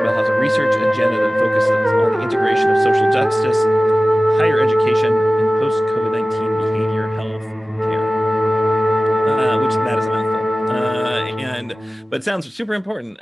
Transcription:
0.00 7.74 A2 soft
0.00 1.65 C5 loud
1.66 1.88 C5 medium
1.86 2.05 A#4 medium
2.03 2.18 A4 medium
2.16 2.30 F4 medium
2.32 3.26 G4 medium
3.25 7.27 A4 medium
7.76 11.73 A2 soft
7.76 11.75 A4 medium

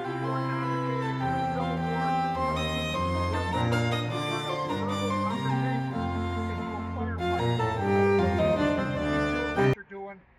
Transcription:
0.05 1.23 C3 medium
0.05 1.21 E4 medium
0.05 0.13 G4 medium
0.05 0.25 G5 medium
0.24 0.63 C5 medium
0.24 0.64 C6 medium
0.63 1.03 B4 medium
0.63 1.01 B5 medium
1.01 1.22 A4 medium
1.01 1.09 A5 medium
1.21 2.36 E2 medium
1.21 1.78 C4 medium
1.21 1.61 G4 medium
1.21 1.59 G5 medium
1.60 1.78 F4 medium
1.60 1.79 F5 medium
1.79 2.36 C4 medium
1.79 2.38 G4 medium
1.79 2.36 G5 medium
2.36 2.88 D#2 medium
2.36 2.45 C4 medium
2.36 2.55 C5 medium
2.36 2.58 C6 loud
2.56 2.64 C4 medium
2.56 2.95 D#5 medium
2.56 2.97 D#6 medium
2.76 2.83 C4 medium
2.94 3.46 F2 medium
2.94 3.03 D#4 medium
2.94 3.35 C5 medium
2.94 3.35 C6 loud
3.14 3.22 D#4 medium
3.33 3.41 D#4 medium
3.33 3.54 A4 medium
3.33 3.52 A5 medium
3.52 4.04 A#2 medium
3.52 3.61 D4 medium
3.52 3.73 A#4 medium
3.52 3.60 A#5 loud
3.72 3.80 D4 medium
3.72 3.91 F5 medium
3.72 3.80 F6 medium
3.91 4.00 D4 medium
3.91 3.99 D#5 medium
3.91 3.99 D#6 medium
4.10 4.62 D3 medium
4.10 4.19 F4 medium
4.10 4.51 D5 medium
4.10 4.51 D6 medium
4.31 4.39 F4 medium
4.49 4.58 F4 medium
4.49 4.71 C5 medium
4.49 4.69 C6 medium
4.69 5.23 G2 medium
4.69 4.78 D4 medium
4.69 4.89 A#4 medium
4.69 4.77 A#5 medium
4.90 4.98 D4 medium
4.90 5.09 D5 medium
4.90 5.12 D6 medium
5.10 5.18 D4 soft
5.10 5.30 C5 medium
5.10 5.32 C6 medium
5.30 5.86 C3 medium
5.30 5.38 A#3 medium
5.30 5.51 A#4 medium
5.30 5.53 A#5 medium
5.51 5.59 A#3 soft
5.51 5.93 G4 medium
5.51 5.93 G5 medium
5.73 5.81 A#3 soft
5.93 6.49 F2 medium
5.93 6.02 A3 soft
5.93 6.96 F4 medium
5.93 6.96 F5 medium
6.15 6.23 A3 soft
6.36 6.44 A3 soft
6.57 7.12 F2 medium
6.57 6.65 A3 soft
6.78 6.86 A3 soft
6.99 7.07 A3 soft
7.19 7.38 F2 medium
7.19 7.38 F4 medium
7.19 7.40 F5 medium
7.39 7.59 A#2 medium
7.39 7.58 A#4 medium
7.39 7.61 A#5 medium
7.59 7.79 A2 medium
7.59 7.67 A4 medium
7.59 7.78 A5 medium
7.79 8.18 G2 medium
7.79 8.20 G4 medium
7.79 8.40 A#4 medium
7.79 8.20 G5 medium
8.19 8.38 F2 medium
8.19 8.40 F4 medium
8.19 8.40 F5 medium
8.39 8.47 D#2 medium
8.39 8.57 D#4 medium
8.39 8.98 C5 medium
8.39 8.58 D#5 loud
8.58 8.66 D2 medium
8.58 8.79 D4 medium
8.58 8.77 D5 medium
8.78 8.86 C2 medium
8.78 8.97 C4 medium
8.78 8.97 C5 medium
8.97 9.55 D2 medium
8.97 9.55 D4 medium
8.97 9.56 D5 medium
8.97 9.55 D5 medium
9.56 9.65 C3 medium
9.56 9.73 G3 medium
9.56 9.73 D#5 loud
9.56 9.64 G5 loud

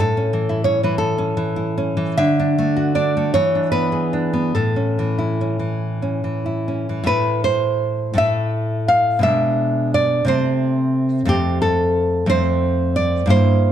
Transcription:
0.00 2.15 A2 medium
0.00 0.64 A4 medium
0.17 0.64 C#4 soft
0.33 0.82 E3 medium
0.49 1.55 E4 medium
0.64 1.17 C#4 soft
0.64 0.83 C#5 medium
0.83 1.36 E3 soft
0.83 0.98 B4 medium
0.98 2.14 A4 medium
1.18 1.76 C#4 medium
1.37 1.96 E3 medium
1.56 2.19 E4 medium
1.78 2.19 C#4 medium
1.97 2.18 E3 medium
2.17 3.30 D3 medium
2.17 2.92 E5 loud
2.40 2.94 D4 medium
2.58 3.16 A3 medium
2.77 3.34 F#4 medium
2.95 3.34 D4 medium
2.95 3.32 D5 medium
3.17 3.35 A3 medium
3.34 4.53 E3 medium
3.34 3.71 C#5 loud
3.55 4.12 D4 soft
3.72 4.32 B3 medium
3.72 4.52 B4 medium
3.92 4.54 G#4 medium
4.13 4.56 D4 soft
4.33 4.55 B3 soft
4.55 7.02 A2 medium
4.55 6.64 A4 medium
4.76 5.40 C#4 soft
4.99 5.58 E3 soft
5.19 6.45 E4 soft
5.41 6.01 C#4 soft
5.59 6.23 E3 soft
6.02 6.67 C#4 soft
6.24 6.88 E3 soft
6.46 7.05 E4 soft
6.68 7.06 C#4 soft
6.89 7.09 E3 soft
7.04 8.11 A2 medium
7.04 8.12 A3 medium
7.04 8.13 E4 medium
7.04 7.43 B4 loud
7.44 8.14 C5 medium
8.14 9.20 A2 medium
8.14 9.21 A3 medium
8.14 9.22 E4 medium
8.18 8.87 E5 loud
8.88 9.23 F5 medium
9.19 10.22 B2 medium
9.19 10.23 G#3 medium
9.19 10.24 D4 medium
9.23 9.90 E5 loud
9.94 10.27 D5 loud
10.25 11.25 C3 medium
10.25 11.25 A3 medium
10.25 11.26 C4 medium
10.25 11.26 C5 loud
11.25 12.24 F2 medium
11.25 12.25 A3 medium
11.25 12.25 C4 medium
11.25 11.61 G4 loud
11.62 12.26 A4 medium
12.26 13.25 F2 medium
12.26 13.25 A3 medium
12.26 13.27 C4 medium
12.26 12.93 C5 loud
12.96 13.28 D5 loud
13.26 13.72 G2 medium
13.26 13.72 A#3 medium
13.26 13.72 E4 medium
13.30 13.72 C5 loud

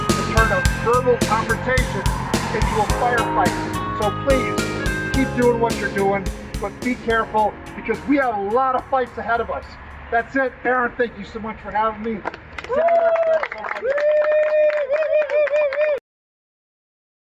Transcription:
0.00 0.34 G#4 medium
0.09 0.30 F#1 loud
0.09 snare loud
0.09 closed hi-hat medium
0.37 0.58 F#1 medium
0.37 2.02 C5 medium
0.37 kick medium
0.37 closed hi-hat medium
0.65 0.86 F1 loud
0.65 kick loud
0.65 closed hi-hat medium
0.93 1.14 F1 medium
0.93 closed hi-hat medium
1.21 1.42 F1 medium
1.21 snare loud
1.21 closed hi-hat medium
1.49 1.70 F#1 medium
1.49 closed hi-hat medium
1.78 1.98 F1 loud
1.78 kick medium
1.78 closed hi-hat medium
2.06 2.26 F1 loud
2.06 kick medium
2.06 closed hi-hat medium
2.34 2.54 F1 medium
2.34 snare loud
2.34 closed hi-hat medium
2.62 2.82 F1 medium
2.62 kick medium
2.62 open hi-hat medium
2.89 3.10 G#1 medium
2.89 3.70 G#2 medium
2.89 4.27 D#4 medium
2.89 4.27 F#4 medium
2.89 4.27 G#4 medium
2.89 4.28 C5 medium
2.89 kick loud
2.89 closed hi-hat medium
2.89 cowbell medium
3.18 3.38 G#1 medium
3.18 3.76 D#4 medium
3.18 closed hi-hat medium
3.46 3.66 G#1 medium
3.46 snare loud
3.46 closed hi-hat medium
3.46 cowbell medium
3.74 3.94 A#1 medium
3.74 4.03 F#4 medium
3.74 closed hi-hat medium
4.02 4.22 G#1 loud
4.02 4.29 G#4 medium
4.02 closed hi-hat medium
4.02 cowbell medium
4.29 4.50 G#1 medium
4.29 5.14 D#4 medium
4.29 5.14 F#4 soft
4.29 5.14 G#4 soft
4.29 4.59 G#4 medium
4.29 5.14 C5 medium
4.29 kick medium
4.29 closed hi-hat medium
4.29 cowbell medium
4.58 4.78 G#1 loud
4.58 4.80 A#4 medium
4.58 snare loud
4.58 closed hi-hat medium
4.58 cowbell medium
4.80 4.86 C#5 medium
4.86 5.06 G#1 medium
4.86 6.51 C5 medium
4.86 kick medium
4.86 closed hi-hat medium
5.13 5.34 C#2 loud
5.13 5.94 C#3 medium
5.13 7.06 C#4 medium
5.13 7.06 F4 medium
5.13 7.07 G#4 medium
5.13 7.07 C5 medium
5.13 kick loud
5.13 closed hi-hat medium
5.13 cowbell medium
5.42 5.62 C#2 medium
5.42 closed hi-hat medium
5.70 5.90 C#2 medium
5.70 snare loud
5.70 closed hi-hat medium
5.70 cowbell medium
5.98 6.18 D#2 medium
5.98 closed hi-hat medium
6.26 6.46 C#2 loud
6.26 kick medium
6.26 closed hi-hat medium
6.26 cowbell medium
6.54 6.75 C#2 medium
6.54 kick medium
6.54 closed hi-hat medium
6.54 cowbell medium
6.82 7.03 C#2 loud
6.82 snare loud
6.82 closed hi-hat medium
6.82 cowbell medium
7.09 7.51 F#1 medium
7.09 9.30 C#4 medium
7.09 9.31 F#4 medium
7.09 9.31 A#4 medium
7.09 9.30 F5 medium
7.09 kick medium
7.09 closed hi-hat medium
7.38 closed hi-hat medium
7.38 cowbell medium
7.66 7.87 F#1 medium
7.66 8.19 D#4 medium
7.66 closed hi-hat medium
7.94 8.15 F#1 loud
7.94 snare loud
7.94 closed hi-hat medium
7.94 cowbell medium
8.22 8.43 F#1 medium
8.22 8.31 F4 medium
8.22 closed hi-hat medium
8.50 8.71 F#1 medium
8.50 8.91 F#4 medium
8.50 closed hi-hat medium
8.50 cowbell medium
8.79 8.99 F#1 medium
8.79 kick medium
8.79 closed hi-hat medium
8.79 cowbell medium
8.95 9.36 G#4 medium
9.06 9.27 F#1 loud
9.06 snare loud
9.06 closed hi-hat medium
9.06 cowbell medium
9.34 9.55 F#1 medium
9.34 9.61 A#4 medium
9.34 kick medium
9.34 closed hi-hat medium
9.61 9.83 F1 medium
9.61 11.82 C4 medium
9.61 11.83 D#4 medium
9.61 11.83 F4 medium
9.61 11.27 G#4 medium
9.61 11.84 G#4 medium
9.61 kick loud
9.61 closed hi-hat medium
9.61 cowbell medium
9.91 10.11 F1 medium
9.91 closed hi-hat medium
10.18 10.39 F1 medium
10.18 snare loud
10.18 closed hi-hat medium
10.18 cowbell medium
10.46 10.67 F#1 medium
10.46 closed hi-hat medium
10.75 10.95 F1 loud
10.75 kick medium
10.75 closed hi-hat medium
10.75 cowbell medium
11.03 11.23 F1 medium
11.03 kick medium
11.03 closed hi-hat medium
11.03 cowbell medium
11.31 11.51 F1 medium
11.31 snare medium
11.31 cowbell medium
11.59 11.79 F1 medium
11.59 snare medium
11.74 snare medium

